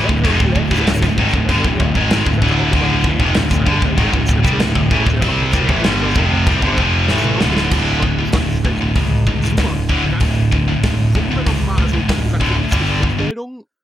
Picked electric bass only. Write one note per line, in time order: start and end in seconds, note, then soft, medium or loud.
0.09 0.24 D1 medium
0.25 0.39 F1 medium
0.40 0.54 D1 medium
0.55 0.70 D1 medium
0.70 0.86 D1 medium
0.87 1.01 D1 medium
1.02 1.17 D1 medium
1.18 1.33 G#1 medium
1.33 1.48 D1 medium
1.49 1.64 G1 medium
1.65 1.79 D1 medium
1.80 1.94 D1 medium
1.95 2.24 G#1 medium
2.26 2.41 D1 medium
2.42 2.71 D1 loud
2.73 3.02 D1 medium
3.04 3.19 D1 medium
3.20 3.35 F1 loud
3.35 3.50 D1 medium
3.51 3.66 D1 medium
3.67 3.81 G1 medium
3.82 3.97 D1 medium
3.97 4.12 G#1 medium
4.14 4.28 D1 medium
4.29 4.43 D1 medium
4.44 4.59 C2 medium
4.59 4.74 D1 medium
4.75 4.90 D1 medium
4.91 5.06 A1 loud
5.06 5.21 D1 medium
5.23 5.51 C2 medium
5.54 5.68 C2 medium
5.69 5.84 A1 loud
5.84 6.13 G1 medium
6.16 6.45 F1 medium
6.47 6.61 C2 medium
6.63 6.77 G1 medium
6.78 7.07 F1 loud
7.09 7.38 A1 loud
7.41 7.69 D1 loud
7.71 8.22 D1 medium
8.33 8.59 D1 medium
8.64 8.90 D1 medium
8.95 9.47 C#2 medium
9.58 10.09 D1 medium
10.21 10.72 D1 medium
10.83 11.09 D1 medium
11.15 11.40 D1 medium
11.46 11.97 C#2 medium
12.10 12.60 D1 medium
12.72 13.23 G1 medium